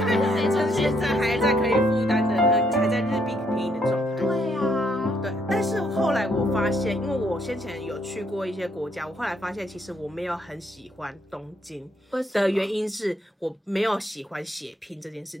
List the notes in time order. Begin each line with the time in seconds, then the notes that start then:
Already playing: G2 A4
0.09 A3 B3 G4
0.43 A3 B3 G4
0.77 D2
1.09 A3 B3 G4
1.41 A3 B3 G4 B4
1.72 A2 C5
2.09 A3 C4 F4
2.38 A3 F5
2.42 C4 F4
2.73 A2 D5
3.11 A3 C4 F4
3.48 A3 C4 F4
3.82 C3 C5
4.21 G3 C4 E4
4.61 G3 C4 E4
5.04 G2
5.49 G3 C4 E4 G5
5.96 G3 C4 E4 E5
6.31 C2
6.37 G2
6.43 G3
6.48 C4
6.53 E4
6.59 C5